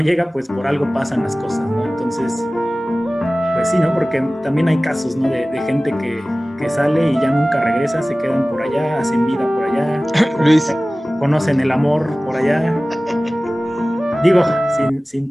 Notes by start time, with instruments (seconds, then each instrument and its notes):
0.49 upright piano G2
0.82 upright piano A#3
1.16 upright piano D3, flugelhorn G4
1.50 upright piano A#3
1.68 flugelhorn A4
1.85 upright piano D4, flugelhorn A#4
2.18 upright piano A#3
2.38 flugelhorn A#4
2.53 upright piano F4, flugelhorn A#4
2.87 upright piano A#3
3.06 flugelhorn D5
3.21 upright piano F2, flugelhorn E5
3.55 upright piano A3
3.89 upright piano C3
4.22 upright piano A3
4.56 upright piano C4
4.90 upright piano A3
5.24 upright piano E4 E5
5.57 upright piano A3 G5
5.91 upright piano G2
6.26 upright piano A#3
6.60 upright piano D3, flugelhorn D5
6.95 upright piano A#3
7.15 flugelhorn E5
7.29 upright piano D4, flugelhorn F5
7.63 upright piano A#3
7.84 flugelhorn E5
7.97 upright piano F4
8.01 flugelhorn D5
8.30 upright piano A#3
8.52 flugelhorn C5
8.64 upright piano C3
8.69 flugelhorn A#4
8.99 upright piano A#3
9.33 upright piano G3, flugelhorn G4
9.67 upright piano A#3
9.86 flugelhorn G4
10.02 upright piano E4, flugelhorn A#4
10.35 upright piano A#3, flugelhorn A#4
10.69 upright piano E4
11.05 upright piano A#3
11.39 upright piano G2
11.74 upright piano A#3
12.07 upright piano D3, flugelhorn G4
12.41 upright piano A#3
12.61 flugelhorn A4
12.76 upright piano D4, flugelhorn A#4
13.10 upright piano A#3
13.30 flugelhorn A#4
13.43 upright piano F4, flugelhorn A#4
13.78 upright piano A#3
13.99 flugelhorn D5
14.12 upright piano D2, flugelhorn E5
14.47 upright piano D3
14.81 upright piano A2